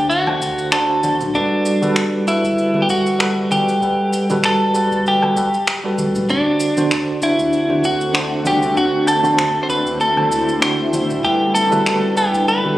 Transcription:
Already playing: D2 D3 D4 C5 F#5
0.10 F#4, shaker
0.27 D3 D4 F#4 C5, high conga, low woodblock
0.41 D2, kick, shaker
0.59 shaker
0.72 D3 D4 F#4 A4 C5, finger snap, shaker
1.03 D3 D4 F#4 C5, high conga, shaker
1.21 low conga, shaker
1.34 G1 G3 D4 F#4 A4 B4, kick, shaker
1.66 shaker
1.82 G3 F#4 A4 B4, high conga, shaker
1.96 G1, finger snap, shaker
2.27 G3 E4 F#4 A4 B4, kick, shaker
2.44 G1, kick, shaker
2.58 shaker
2.74 G3 F#4 A4 B4, high conga
2.82 G4
2.89 F#4, kick, shaker
3.06 shaker
3.19 G3 F#4 A4 B4, finger snap, shaker
3.50 D1 G3 F#4 G4 A4 B4, high conga, shaker
3.69 shaker
3.81 G1 G3 A4 B4 F#5, kick, shaker
4.13 shaker
4.29 G3 F#4 A4 B4, high conga, low conga, shaker
4.44 G1 A4, finger snap, shaker
4.74 G3 F#4 A4 B4, kick, shaker
4.91 G1, kick, shaker
5.06 G4, kick, shaker
5.22 G3 F#4 A4 B4, high conga, low woodblock
5.36 D1 G3 F#4 A4 B4, kick, shaker
5.54 shaker
5.67 finger snap, shaker
5.84 G3 F#4 A4 B4
5.98 D2, high conga, shaker
6.15 low conga, shaker
6.29 D2 D3 A3 C4 D4 F#4 C5 F#5, kick, shaker
6.60 shaker
6.76 D3 D4 F#4 C5, high conga, shaker
6.91 D2, finger snap, shaker
7.21 D3 D4 E4 F#4 C5, kick, shaker
7.38 D2, kick, shaker
7.53 shaker
7.68 D3 D4 F#4 C5, high conga
7.83 F#4, kick, shaker
8.01 shaker
8.13 D3 D4 F#4 C5, finger snap, shaker
8.44 C2 D3 D4 F#4 G4 C5, high conga, shaker
8.63 shaker
8.75 D2 D3 D4 E4 F#4 C5, kick, shaker
9.07 A4, low woodblock, shaker
9.23 D3 D4 F#4 C5, high conga, shaker
9.38 D2, finger snap, shaker
9.63 C5
9.68 D3 C4 D4 F#4 B4, kick, shaker
9.86 D2, kick, shaker
10.00 A4, shaker
10.16 D3 D4 F#4 C5, high conga, low woodblock
10.31 D2, kick, shaker
10.49 shaker
10.61 D3 D4 F#4 C5, finger snap, shaker
10.92 D3 D4 F#4 C5, high conga, shaker
11.09 low conga, shaker
11.23 G1 D3 G3 A3 B3 G4 A4 B4 F#5, kick, shaker
11.55 A4, shaker
11.71 G3 F#4 A4 B4, high conga, shaker
11.86 G1, finger snap, shaker
12.16 G3 G4 A4 B4 F#5, kick, shaker
12.33 G1, kick, shaker
12.48 B4, shaker
12.64 G3 F#4 A4 B4, high conga

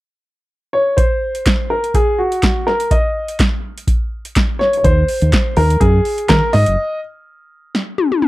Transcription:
0.73 C#5
0.97 C5, kick, closed hi-hat
1.35 closed hi-hat
1.46 kick, snare, clap, closed hi-hat
1.70 A#4
1.84 closed hi-hat
1.94 G#4, kick, closed hi-hat
2.18 F#4
2.32 closed hi-hat
2.42 kick, snare, clap, closed hi-hat
2.67 A#4, snare
2.80 closed hi-hat
2.91 D#5, kick, closed hi-hat
3.28 closed hi-hat
3.39 kick, snare, clap, closed hi-hat
3.78 closed hi-hat
3.88 kick, closed hi-hat
4.25 closed hi-hat
4.36 kick, snare, clap, closed hi-hat
4.59 C#5, snare
4.73 closed hi-hat
4.77 C#5
4.84 D#2 C5, kick, closed hi-hat
5.08 open hi-hat
5.22 D#2, closed hi-hat
5.32 kick, snare, clap, closed hi-hat
5.57 D#2 A#4, open hi-hat
5.70 closed hi-hat
5.80 F#2 G#4, kick, closed hi-hat
6.05 open hi-hat
6.18 closed hi-hat
6.29 D#3 A#4, kick, snare, clap, closed hi-hat
6.53 G#2 D#5, snare, open hi-hat
6.66 F#1, closed hi-hat
7.75 snare
7.98 high tom
8.12 high tom
8.22 mid tom

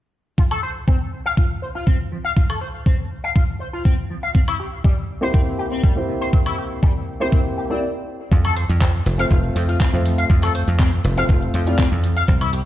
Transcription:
0.38 F4, kick
0.51 A4, high woodblock
0.63 C5
0.88 C4, kick
1.26 F5
1.37 F4, kick
1.62 C5
1.75 F4
1.87 C4, kick
2.12 F3
2.25 F5
2.37 F4, kick
2.50 A4, high woodblock
2.61 C5
2.86 C4, kick
3.24 F5
3.36 F4, kick
3.60 C5
3.73 F4
3.85 C4, kick
4.10 F3
4.23 F5
4.35 C4, kick
4.48 E4, high woodblock
4.60 G4
4.84 G3, kick
5.21 A#3 C4 E4 G4 C5
5.34 C4, kick
5.59 G4
5.72 C4
5.84 G3, kick
5.95 A#3 C4 E4 G4 C5
6.08 C3
6.21 C5
6.33 C4, kick
6.46 E4, high woodblock
6.58 G4
6.83 G3, kick
7.20 A#3 C4 E4 G4 C5
7.32 C4, kick
7.57 G4
7.70 A#3 C4 E4 G4 D5
8.32 F2 F4, kick, closed hi-hat, cabasa
8.45 A4, closed hi-hat, high woodblock
8.56 C5, open hi-hat, cabasa
8.69 F2, closed hi-hat, cabasa
8.81 C4, kick, clap, closed hi-hat, cabasa
8.94 closed hi-hat
9.06 F1, open hi-hat, cabasa
9.18 A3 C4 F4 C5 F5, closed hi-hat, cabasa
9.31 F1 F4, kick, closed hi-hat, cabasa
9.44 closed hi-hat
9.56 F2 C5, open hi-hat, cabasa
9.69 F4, closed hi-hat, cabasa
9.80 C4, kick, clap, closed hi-hat, cabasa
9.92 F2 A3 C4 F4 C5, closed hi-hat, cabasa
10.05 F3, open hi-hat, cabasa
10.18 F5, closed hi-hat, cabasa
10.30 F2 F4, kick, closed hi-hat, cabasa
10.43 A4, clap, closed hi-hat, high woodblock
10.55 C5, open hi-hat, cabasa
10.68 F2, closed hi-hat, cabasa
10.79 C4, kick, clap, closed hi-hat, cabasa
10.93 closed hi-hat
11.04 F1, open hi-hat, cabasa
11.17 A3 C4 F4 C5 F5, closed hi-hat, cabasa
11.29 F1 F4, kick, closed hi-hat, cabasa
11.42 closed hi-hat
11.54 F2 C5, open hi-hat, cabasa
11.66 A3 C4 E4 F4 D5, closed hi-hat, cabasa
11.79 C4, kick, clap, closed hi-hat, cabasa
11.92 F2, closed hi-hat, cabasa
12.04 F3, open hi-hat, cabasa
12.16 F5, closed hi-hat, cabasa
12.28 C2 C4, kick, closed hi-hat, cabasa
12.41 E4, closed hi-hat, high woodblock
12.53 G4, open hi-hat, cabasa

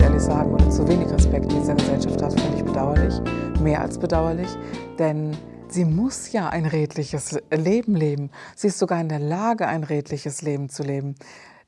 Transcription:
0.00 F1 G3 A3 C4 D4, kick, closed hi-hat
0.30 closed hi-hat
0.59 F1 D4, kick, closed hi-hat
0.88 C4, snare, closed hi-hat
1.18 F1, kick, snare, closed hi-hat
1.48 D4, snare, closed hi-hat
1.78 C4, snare, closed hi-hat
2.08 closed hi-hat
2.37 E4, snare, closed hi-hat
2.66 F4, closed hi-hat
2.96 A#1 A#3 C4 D4, kick, closed hi-hat
3.26 E4, snare, closed hi-hat
3.55 A#1 D4, kick, closed hi-hat
3.85 A#3, closed hi-hat
4.14 A#1 F4, kick, closed hi-hat
4.44 D4 A4, snare, closed hi-hat
4.73 C4 A#4, snare, closed hi-hat
5.03 closed hi-hat
5.32 A#1 E4, snare, closed hi-hat
5.62 F4, closed hi-hat
5.92 F1 G3 A3 C4 D4, kick, closed hi-hat
6.21 closed hi-hat
6.51 F1 D4, kick, closed hi-hat
6.80 C4, closed hi-hat
7.10 F1, kick, closed hi-hat
7.40 D4, closed hi-hat
7.69 C4, kick
7.89 kick
8.09 snare
8.28 E4, snare
8.48 floor tom
8.58 F4
8.68 snare

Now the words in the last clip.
ehrlich sagen, oder zu wenig Respekt in dieser Gesellschaft hat, finde ich bedauerlich, mehr als bedauerlich, denn sie muss ja ein redliches Leben leben. Sie ist sogar in der Lage, ein redliches Leben zu leben